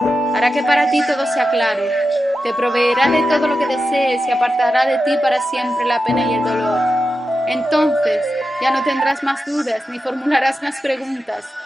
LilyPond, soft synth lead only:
\new Staff \with { instrumentName = "Soft synth lead" } { \time 4/4 \key b \minor \tempo 4 = 79 a''8. fis''8. e''8 d''8. cis''16 cis'''8. b''16~ | b''8. g''8. fis''8 e''8 d''8 b''8. a''16~ | a''8. fis''8. e''8 d''8. c''16 c'''8. a''16 | }